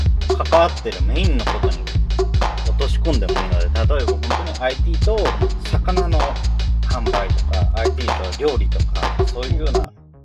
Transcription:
0.00 0.78 D2 loud
0.06 kick loud
0.21 closed hi-hat soft
0.30 cabasa medium
0.30 low woodblock medium
0.45 closed hi-hat medium
0.53 clap loud
0.69 closed hi-hat soft
0.76 0.99 A1 medium
0.76 cabasa medium
0.92 closed hi-hat medium
1.00 1.94 A1 medium
1.16 closed hi-hat soft
1.24 kick loud
1.24 cabasa medium
1.39 closed hi-hat medium
1.48 clap loud
1.63 kick loud
1.63 closed hi-hat soft
1.63 low woodblock medium
1.72 cabasa medium
1.87 closed hi-hat medium
1.95 2.65 A1 loud
1.95 kick loud
2.10 closed hi-hat soft
2.19 cabasa medium
2.19 low woodblock medium
2.34 kick loud
2.34 closed hi-hat medium
2.42 clap loud
2.58 closed hi-hat soft
2.65 2.88 A1 medium
2.65 cabasa medium
2.81 closed hi-hat medium
2.89 3.26 A1 medium
3.05 closed hi-hat soft
3.13 kick medium
3.13 cabasa medium
3.28 3.62 E1 medium
3.28 closed hi-hat medium
3.28 low woodblock soft
3.37 clap loud
3.52 kick loud
3.52 closed hi-hat soft
3.60 4.57 D2 loud
3.60 cabasa medium
3.76 closed hi-hat medium
3.84 kick loud
3.99 closed hi-hat soft
4.08 cabasa medium
4.08 low woodblock soft
4.23 closed hi-hat medium
4.31 clap loud
4.47 closed hi-hat soft
4.55 4.77 A1 medium
4.55 cabasa medium
4.70 closed hi-hat medium
4.79 5.72 A1 medium
4.94 closed hi-hat soft
5.02 kick loud
5.02 cabasa medium
5.18 closed hi-hat medium
5.26 clap loud
5.41 kick loud
5.41 closed hi-hat soft
5.41 low woodblock medium
5.50 cabasa medium
5.65 closed hi-hat medium
5.73 6.43 A1 loud
5.73 kick loud
5.89 closed hi-hat soft
5.97 cabasa medium
5.97 low woodblock soft
6.12 kick loud
6.12 closed hi-hat medium
6.21 clap loud
6.36 closed hi-hat soft
6.44 6.66 A1 medium
6.44 cabasa medium
6.59 closed hi-hat medium
6.67 7.04 A1 medium
6.83 closed hi-hat soft
6.91 kick medium
6.91 cabasa medium
7.06 7.40 E1 medium
7.06 closed hi-hat medium
7.06 low woodblock soft
7.14 clap loud
7.30 kick loud
7.30 closed hi-hat soft
7.38 8.34 D2 loud
7.38 cabasa medium
7.53 closed hi-hat medium
7.62 kick loud
7.77 closed hi-hat soft
7.85 cabasa medium
7.85 low woodblock medium
8.00 closed hi-hat medium
8.09 clap loud
8.24 closed hi-hat soft
8.32 8.55 A1 medium
8.32 cabasa medium
8.48 closed hi-hat medium
8.56 9.50 A1 medium
8.72 closed hi-hat soft
8.80 kick loud
8.80 cabasa medium
8.95 closed hi-hat medium
9.04 clap loud
9.19 kick loud
9.19 closed hi-hat soft
9.19 low woodblock medium
9.27 cabasa medium
9.43 closed hi-hat medium
9.51 9.84 A1 loud
9.51 kick loud
9.66 closed hi-hat soft
9.75 cabasa medium
9.75 low woodblock medium

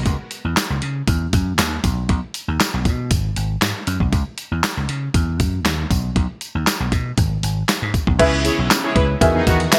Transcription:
0.06 0.16 C#2 loud
0.06 kick loud
0.06 closed hi-hat medium
0.06 tambourine soft
0.31 closed hi-hat medium
0.31 tambourine soft
0.45 0.54 E2 medium
0.57 snare loud
0.57 clap medium
0.57 closed hi-hat medium
0.57 tambourine medium
0.70 0.79 C#2 medium
0.82 1.01 C#3 loud
0.82 closed hi-hat medium
1.08 1.26 E2 medium
1.08 kick loud
1.08 closed hi-hat medium
1.08 tambourine soft
1.33 1.52 F#2 medium
1.33 kick loud
1.33 closed hi-hat medium
1.33 tambourine soft
1.58 1.77 D#2 medium
1.58 snare loud
1.58 clap medium
1.58 closed hi-hat medium
1.58 tambourine loud
1.84 2.03 B1 medium
1.84 kick medium
1.84 closed hi-hat medium
1.84 tambourine soft
2.09 2.19 B1 loud
2.09 kick loud
2.09 closed hi-hat medium
2.34 closed hi-hat medium
2.34 tambourine soft
2.48 2.57 D#2 medium
2.60 snare loud
2.60 clap medium
2.60 closed hi-hat medium
2.60 tambourine medium
2.74 2.87 B1 medium
2.85 3.12 B2 medium
2.85 kick loud
2.85 closed hi-hat medium
2.85 tambourine soft
3.11 3.30 G#1 medium
3.11 kick loud
3.11 closed hi-hat loud
3.11 tambourine medium
3.36 3.55 G#1 medium
3.36 closed hi-hat medium
3.36 tambourine medium
3.62 3.72 G#2 medium
3.62 snare loud
3.62 clap medium
3.62 closed hi-hat medium
3.62 tambourine medium
3.87 3.97 F#2 medium
3.87 closed hi-hat medium
3.87 tambourine medium
4.00 4.09 B1 medium
4.00 kick medium
4.13 4.23 C#2 loud
4.13 kick loud
4.13 closed hi-hat medium
4.13 tambourine soft
4.38 closed hi-hat medium
4.38 tambourine soft
4.52 4.60 E2 medium
4.64 snare loud
4.64 clap medium
4.64 closed hi-hat medium
4.64 tambourine medium
4.77 4.86 C#2 medium
4.89 5.08 C#3 medium
4.89 closed hi-hat medium
5.14 5.40 E2 medium
5.14 kick loud
5.14 closed hi-hat medium
5.14 tambourine soft
5.40 5.59 F#2 medium
5.40 kick loud
5.40 closed hi-hat medium
5.40 tambourine medium
5.65 5.84 D#2 medium
5.65 snare loud
5.65 clap medium
5.65 closed hi-hat medium
5.65 tambourine medium
5.91 6.09 B1 medium
5.91 kick medium
5.91 closed hi-hat medium
5.91 tambourine medium
6.16 6.26 B1 loud
6.16 kick loud
6.16 closed hi-hat medium
6.41 closed hi-hat medium
6.41 tambourine soft
6.55 6.64 D#2 medium
6.67 snare loud
6.67 clap medium
6.67 closed hi-hat medium
6.67 tambourine medium
6.80 6.89 B1 loud
6.92 7.11 B2 loud
6.92 kick medium
6.92 closed hi-hat medium
6.92 tambourine soft
7.18 7.37 G#1 medium
7.18 kick loud
7.18 closed hi-hat loud
7.18 tambourine soft
7.43 7.62 G#1 medium
7.43 closed hi-hat medium
7.43 tambourine medium
7.69 snare loud
7.69 clap medium
7.69 closed hi-hat medium
7.69 tambourine medium
7.82 7.91 G#2 loud
7.94 kick medium
7.94 closed hi-hat medium
7.94 tambourine medium
8.07 8.16 B1 medium
8.07 kick medium
8.19 8.48 C#2 loud
8.19 9.20 C#3 medium
8.19 9.20 B3 medium
8.19 9.00 C#4 loud
8.19 9.00 E4 medium
8.19 8.30 E4 loud
8.19 9.20 E4 loud
8.19 9.00 G#4 medium
8.19 8.30 G#4 loud
8.19 8.30 B4 loud
8.19 9.00 B4 medium
8.19 9.00 E5 loud
8.19 kick loud
8.19 closed hi-hat medium
8.19 crash loud
8.45 8.55 E4 medium
8.45 8.55 G#4 medium
8.45 8.56 C#5 medium
8.45 closed hi-hat medium
8.45 tambourine medium
8.59 8.67 B1 medium
8.71 snare loud
8.71 clap loud
8.71 closed hi-hat medium
8.71 tambourine medium
8.83 8.93 E4 medium
8.83 8.93 G#4 medium
8.83 8.93 C#5 medium
8.95 9.15 C#2 medium
8.95 9.06 E4 medium
8.95 9.06 G#4 medium
8.95 9.06 B4 medium
8.95 kick loud
8.95 closed hi-hat medium
9.21 9.40 E2 loud
9.21 9.62 D#3 loud
9.21 9.79 D#3 medium
9.21 9.79 B3 medium
9.21 9.62 F#4 medium
9.21 9.79 F#4 medium
9.21 9.62 G#4 loud
9.21 9.79 G#4 medium
9.21 9.62 B4 medium
9.21 9.62 E5 loud
9.21 kick loud
9.21 closed hi-hat loud
9.21 tambourine medium
9.35 9.44 B3 medium
9.35 9.44 D#4 medium
9.35 9.44 G#4 loud
9.46 9.66 E2 medium
9.46 9.57 B3 medium
9.46 9.57 D#4 medium
9.46 9.57 F#4 loud
9.46 kick loud
9.46 closed hi-hat medium
9.46 tambourine medium
9.60 closed hi-hat medium
9.71 9.79 D#4 medium
9.71 9.79 F#4 medium
9.71 9.79 G#4 medium
9.71 9.79 B4 medium
9.71 9.79 E5 medium
9.71 snare loud
9.71 clap loud
9.71 closed hi-hat medium
9.71 tambourine loud

